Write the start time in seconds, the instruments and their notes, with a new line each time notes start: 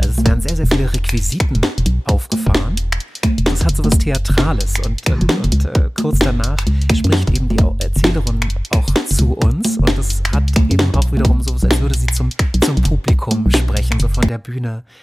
Already playing: fm bass B1
0.03 open hi-hat
0.18 high conga
0.26 fm bass E1, kick, closed hi-hat
0.48 open hi-hat
0.63 fm bass E1
0.71 snare
0.94 open hi-hat
1.09 finger snap, closed hi-hat
1.17 closed hi-hat
1.32 closed hi-hat
1.40 finger snap, kick, open hi-hat
1.55 fm bass E1, closed hi-hat
1.63 snare
1.78 fm bass E1, closed hi-hat
1.86 fm bass B1, open hi-hat
2.09 kick, closed hi-hat
2.32 open hi-hat, high conga
2.46 fm bass E1, kick
2.54 snare
2.77 open hi-hat
2.92 finger snap, closed hi-hat
3.00 closed hi-hat
3.15 open hi-hat
3.23 finger snap, kick, open hi-hat, high conga
3.38 fm bass E1, closed hi-hat
3.46 snare
3.61 fm bass E2, kick, closed hi-hat
3.69 fm bass F#1, open hi-hat
3.84 closed hi-hat, high conga
3.92 kick, closed hi-hat
4.15 open hi-hat
4.29 fm bass F#1
4.38 snare
4.61 open hi-hat
4.75 finger snap, closed hi-hat
4.84 closed hi-hat
4.98 closed hi-hat
5.06 finger snap, kick, open hi-hat
5.21 fm bass F#1, closed hi-hat
5.29 snare
5.44 fm bass F#1, closed hi-hat
5.52 fm bass C#2, open hi-hat
5.75 kick, closed hi-hat
5.98 open hi-hat, high conga
6.13 fm bass F#1
6.21 snare
6.44 open hi-hat
6.59 finger snap, closed hi-hat
6.67 fm bass C#2, closed hi-hat
6.82 open hi-hat
6.89 finger snap, kick, open hi-hat, high conga
7.04 fm bass F#2, closed hi-hat
7.12 snare
7.27 fm bass F#1, kick, closed hi-hat
7.35 open hi-hat
7.50 high conga
7.58 kick, closed hi-hat
7.81 open hi-hat
7.96 fm bass F#1
8.04 snare
8.27 open hi-hat
8.42 finger snap, closed hi-hat
8.50 closed hi-hat
8.65 closed hi-hat
8.73 finger snap, kick, open hi-hat
8.88 fm bass F#1, closed hi-hat
8.96 snare
9.11 fm bass F#1, closed hi-hat
9.19 fm bass C#2, open hi-hat
9.42 kick, closed hi-hat
9.64 open hi-hat, high conga
9.79 fm bass F#1
9.87 snare
10.10 open hi-hat
10.25 finger snap, closed hi-hat
10.33 fm bass C#2, closed hi-hat
10.48 open hi-hat
10.56 finger snap, kick, open hi-hat, high conga
10.71 fm bass F#2, closed hi-hat
10.79 snare
10.94 fm bass B1, kick, closed hi-hat
11.02 open hi-hat
11.17 high conga
11.25 kick, closed hi-hat
11.48 open hi-hat
11.63 fm bass B1
11.71 snare
11.94 open hi-hat
12.08 finger snap, closed hi-hat
12.16 closed hi-hat
12.31 closed hi-hat
12.39 finger snap, kick, open hi-hat
12.54 fm bass B1, closed hi-hat
12.62 snare
12.77 fm bass B1, closed hi-hat
12.85 fm bass F#1, open hi-hat
13.08 kick, closed hi-hat
13.31 open hi-hat, high conga
13.46 fm bass B1
13.54 snare
13.77 open hi-hat
13.92 finger snap, closed hi-hat
14.00 fm bass F#1, closed hi-hat
14.14 open hi-hat
14.23 finger snap, kick, open hi-hat, high conga